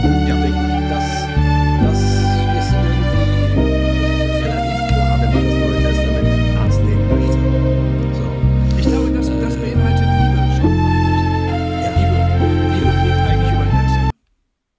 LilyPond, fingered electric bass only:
\new Staff \with { instrumentName = "Fingered electric bass" } { \clef bass \time 4/4 \key d \phrygian \tempo 4 = 68 d,4. d,8 g,,4 b,,8 g,,8 | \key c \dorian c,4. c,4 c,8 bes,,8 g,,8 | c,4. c,4. f,,8 c,8 | f,,4. f,,4 f,,8 g,,8 c,8 | }